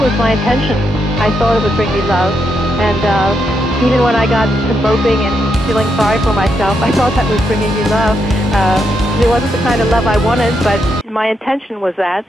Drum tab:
HH |----------------|----------------|----------------|o-o-o-o-o-o-o-o-|
SD |----------------|----------------|----------------|-o--o-------o-o-|
BD |----------------|----------------|----------------|o-----o-o-----o-|

HH |o-o-o-o-o-o-o-o-|o-o-o-o-o-o-o-o-|
SD |----o-------o-o-|----o-------o-o-|
BD |o-----o-o-o---o-|o-----o-o-----o-|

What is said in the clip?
was my intention. I thought it would bring me love, and uh, even when I got to moping and feeling sorry for myself, I thought that was bringing me love. Uh, it, it wasn't the kind of love I wanted, but my intention was that.